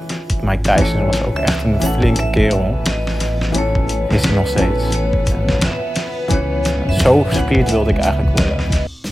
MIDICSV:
0, 0, Header, 1, 6, 480
1, 0, Start_track
1, 0, Tempo, 689655
1, 547, Time_signature, 4, 2, 24, 8
1, 6173, End_track
2, 0, Start_track
2, 0, Title_t, "Vibraphone"
2, 0, Program_c, 0, 11
2, 0, Note_on_c, 0, 76, 93
2, 286, Note_off_c, 0, 76, 0
2, 567, Note_on_c, 0, 73, 95
2, 948, Note_on_c, 0, 76, 103
2, 952, Note_off_c, 0, 73, 0
2, 1285, Note_off_c, 0, 76, 0
2, 1287, Note_on_c, 0, 78, 99
2, 1390, Note_off_c, 0, 78, 0
2, 1528, Note_on_c, 0, 76, 109
2, 2012, Note_off_c, 0, 76, 0
2, 2014, Note_on_c, 0, 75, 96
2, 2452, Note_off_c, 0, 75, 0
2, 2493, Note_on_c, 0, 73, 101
2, 2969, Note_on_c, 0, 71, 100
2, 2974, Note_off_c, 0, 73, 0
2, 3445, Note_on_c, 0, 73, 101
2, 3452, Note_off_c, 0, 71, 0
2, 3888, Note_off_c, 0, 73, 0
2, 3931, Note_on_c, 0, 76, 98
2, 4277, Note_off_c, 0, 76, 0
2, 4408, Note_on_c, 0, 73, 100
2, 4793, Note_off_c, 0, 73, 0
2, 4794, Note_on_c, 0, 76, 107
2, 5096, Note_off_c, 0, 76, 0
2, 5124, Note_on_c, 0, 78, 91
2, 5339, Note_off_c, 0, 78, 0
2, 5356, Note_on_c, 0, 76, 105
2, 5829, Note_on_c, 0, 75, 97
2, 5846, Note_off_c, 0, 76, 0
2, 6173, Note_off_c, 0, 75, 0
2, 6173, End_track
3, 0, Start_track
3, 0, Title_t, "Violin section"
3, 0, Program_c, 1, 48
3, 552, Note_on_c, 1, 71, 81
3, 554, Note_on_c, 1, 59, 77
3, 6173, Note_off_c, 1, 59, 0
3, 6173, Note_off_c, 1, 71, 0
3, 6173, End_track
4, 0, Start_track
4, 0, Title_t, "Upright piano"
4, 0, Program_c, 2, 0
4, 0, Control_c, 2, 64, 127
4, 0, Note_on_c, 2, 52, 86
4, 0, Note_on_c, 2, 61, 83
4, 0, Note_on_c, 2, 71, 97
4, 513, Note_off_c, 2, 52, 0
4, 523, Note_on_c, 2, 52, 90
4, 524, Note_off_c, 2, 61, 0
4, 535, Note_off_c, 2, 71, 0
4, 547, Note_on_c, 2, 61, 80
4, 556, Control_c, 2, 64, 0
4, 566, Note_on_c, 2, 69, 95
4, 683, Control_c, 2, 64, 127
4, 1232, Note_off_c, 2, 52, 0
4, 1244, Note_off_c, 2, 61, 0
4, 1250, Note_on_c, 2, 52, 86
4, 1254, Note_off_c, 2, 69, 0
4, 1273, Note_on_c, 2, 61, 83
4, 1296, Note_on_c, 2, 69, 96
4, 2436, Note_off_c, 2, 52, 0
4, 2447, Note_off_c, 2, 61, 0
4, 2450, Note_on_c, 2, 52, 83
4, 2458, Note_off_c, 2, 69, 0
4, 2470, Note_on_c, 2, 61, 85
4, 2492, Note_on_c, 2, 69, 101
4, 3155, Note_off_c, 2, 52, 0
4, 3166, Note_off_c, 2, 61, 0
4, 3167, Note_on_c, 2, 52, 84
4, 3177, Note_off_c, 2, 69, 0
4, 3189, Note_on_c, 2, 61, 79
4, 3211, Note_on_c, 2, 69, 98
4, 4354, Note_off_c, 2, 52, 0
4, 4365, Note_off_c, 2, 61, 0
4, 4371, Note_on_c, 2, 52, 89
4, 4376, Note_off_c, 2, 69, 0
4, 4394, Control_c, 2, 64, 0
4, 4395, Note_on_c, 2, 61, 86
4, 4412, Note_on_c, 2, 71, 97
4, 4496, Control_c, 2, 64, 127
4, 5076, Note_off_c, 2, 52, 0
4, 5088, Note_off_c, 2, 61, 0
4, 5096, Note_off_c, 2, 71, 0
4, 5097, Note_on_c, 2, 52, 88
4, 5118, Note_on_c, 2, 61, 82
4, 5138, Note_on_c, 2, 71, 95
4, 6173, Note_off_c, 2, 52, 0
4, 6173, Note_off_c, 2, 61, 0
4, 6173, Note_off_c, 2, 71, 0
4, 6173, End_track
5, 0, Start_track
5, 0, Title_t, "Detuned saw bass"
5, 0, Program_c, 3, 39
5, 305, Note_on_c, 3, 32, 83
5, 523, Note_off_c, 3, 32, 0
5, 546, Note_on_c, 3, 33, 101
5, 903, Note_off_c, 3, 33, 0
5, 931, Note_on_c, 3, 37, 79
5, 1249, Note_off_c, 3, 37, 0
5, 1270, Note_on_c, 3, 33, 103
5, 1970, Note_off_c, 3, 33, 0
5, 1990, Note_on_c, 3, 33, 85
5, 2450, Note_off_c, 3, 33, 0
5, 2467, Note_on_c, 3, 33, 102
5, 2823, Note_off_c, 3, 33, 0
5, 2857, Note_on_c, 3, 37, 81
5, 3171, Note_off_c, 3, 37, 0
5, 3189, Note_on_c, 3, 33, 101
5, 3890, Note_off_c, 3, 33, 0
5, 4391, Note_on_c, 3, 37, 100
5, 4745, Note_off_c, 3, 37, 0
5, 4776, Note_on_c, 3, 42, 83
5, 5091, Note_off_c, 3, 42, 0
5, 5111, Note_on_c, 3, 37, 109
5, 5811, Note_off_c, 3, 37, 0
5, 5830, Note_on_c, 3, 37, 91
5, 6173, Note_off_c, 3, 37, 0
5, 6173, End_track
6, 0, Start_track
6, 0, Title_t, "Drums"
6, 65, Note_on_c, 9, 42, 58
6, 70, Note_on_c, 9, 38, 42
6, 135, Note_off_c, 9, 42, 0
6, 139, Note_off_c, 9, 38, 0
6, 206, Note_on_c, 9, 42, 71
6, 208, Note_on_c, 9, 36, 90
6, 276, Note_off_c, 9, 42, 0
6, 278, Note_off_c, 9, 36, 0
6, 448, Note_on_c, 9, 42, 55
6, 453, Note_on_c, 9, 38, 43
6, 518, Note_off_c, 9, 42, 0
6, 523, Note_off_c, 9, 38, 0
6, 542, Note_on_c, 9, 42, 83
6, 544, Note_on_c, 9, 36, 108
6, 611, Note_off_c, 9, 42, 0
6, 614, Note_off_c, 9, 36, 0
6, 785, Note_on_c, 9, 42, 72
6, 790, Note_on_c, 9, 38, 49
6, 854, Note_off_c, 9, 42, 0
6, 859, Note_off_c, 9, 38, 0
6, 1026, Note_on_c, 9, 42, 89
6, 1030, Note_on_c, 9, 38, 122
6, 1095, Note_off_c, 9, 42, 0
6, 1100, Note_off_c, 9, 38, 0
6, 1264, Note_on_c, 9, 42, 67
6, 1333, Note_off_c, 9, 42, 0
6, 1408, Note_on_c, 9, 36, 99
6, 1477, Note_off_c, 9, 36, 0
6, 1503, Note_on_c, 9, 42, 86
6, 1572, Note_off_c, 9, 42, 0
6, 1649, Note_on_c, 9, 36, 94
6, 1719, Note_off_c, 9, 36, 0
6, 1747, Note_on_c, 9, 42, 63
6, 1816, Note_off_c, 9, 42, 0
6, 1988, Note_on_c, 9, 42, 86
6, 1993, Note_on_c, 9, 38, 119
6, 2057, Note_off_c, 9, 42, 0
6, 2062, Note_off_c, 9, 38, 0
6, 2138, Note_on_c, 9, 38, 43
6, 2208, Note_off_c, 9, 38, 0
6, 2230, Note_on_c, 9, 42, 64
6, 2235, Note_on_c, 9, 38, 35
6, 2299, Note_off_c, 9, 42, 0
6, 2304, Note_off_c, 9, 38, 0
6, 2376, Note_on_c, 9, 38, 41
6, 2446, Note_off_c, 9, 38, 0
6, 2467, Note_on_c, 9, 42, 92
6, 2537, Note_off_c, 9, 42, 0
6, 2612, Note_on_c, 9, 36, 92
6, 2682, Note_off_c, 9, 36, 0
6, 2709, Note_on_c, 9, 42, 67
6, 2779, Note_off_c, 9, 42, 0
6, 2857, Note_on_c, 9, 38, 38
6, 2927, Note_off_c, 9, 38, 0
6, 2948, Note_on_c, 9, 42, 89
6, 2953, Note_on_c, 9, 38, 117
6, 3017, Note_off_c, 9, 42, 0
6, 3022, Note_off_c, 9, 38, 0
6, 3186, Note_on_c, 9, 42, 65
6, 3255, Note_off_c, 9, 42, 0
6, 3426, Note_on_c, 9, 42, 79
6, 3496, Note_off_c, 9, 42, 0
6, 3571, Note_on_c, 9, 36, 92
6, 3641, Note_off_c, 9, 36, 0
6, 3666, Note_on_c, 9, 42, 65
6, 3668, Note_on_c, 9, 36, 91
6, 3736, Note_off_c, 9, 42, 0
6, 3737, Note_off_c, 9, 36, 0
6, 3818, Note_on_c, 9, 38, 50
6, 3887, Note_off_c, 9, 38, 0
6, 3908, Note_on_c, 9, 42, 86
6, 3912, Note_on_c, 9, 38, 117
6, 3977, Note_off_c, 9, 42, 0
6, 3982, Note_off_c, 9, 38, 0
6, 4145, Note_on_c, 9, 42, 70
6, 4150, Note_on_c, 9, 38, 53
6, 4215, Note_off_c, 9, 42, 0
6, 4220, Note_off_c, 9, 38, 0
6, 4389, Note_on_c, 9, 42, 90
6, 4390, Note_on_c, 9, 36, 114
6, 4458, Note_off_c, 9, 42, 0
6, 4459, Note_off_c, 9, 36, 0
6, 4629, Note_on_c, 9, 42, 66
6, 4634, Note_on_c, 9, 38, 51
6, 4699, Note_off_c, 9, 42, 0
6, 4704, Note_off_c, 9, 38, 0
6, 4868, Note_on_c, 9, 42, 87
6, 4873, Note_on_c, 9, 38, 120
6, 4938, Note_off_c, 9, 42, 0
6, 4943, Note_off_c, 9, 38, 0
6, 5111, Note_on_c, 9, 42, 64
6, 5181, Note_off_c, 9, 42, 0
6, 5254, Note_on_c, 9, 36, 101
6, 5323, Note_off_c, 9, 36, 0
6, 5351, Note_on_c, 9, 42, 91
6, 5420, Note_off_c, 9, 42, 0
6, 5494, Note_on_c, 9, 36, 92
6, 5564, Note_off_c, 9, 36, 0
6, 5590, Note_on_c, 9, 42, 68
6, 5660, Note_off_c, 9, 42, 0
6, 5828, Note_on_c, 9, 42, 90
6, 5832, Note_on_c, 9, 38, 121
6, 5897, Note_off_c, 9, 42, 0
6, 5902, Note_off_c, 9, 38, 0
6, 5978, Note_on_c, 9, 38, 41
6, 6047, Note_off_c, 9, 38, 0
6, 6071, Note_on_c, 9, 42, 66
6, 6076, Note_on_c, 9, 38, 39
6, 6141, Note_off_c, 9, 42, 0
6, 6145, Note_off_c, 9, 38, 0
6, 6173, End_track
0, 0, End_of_file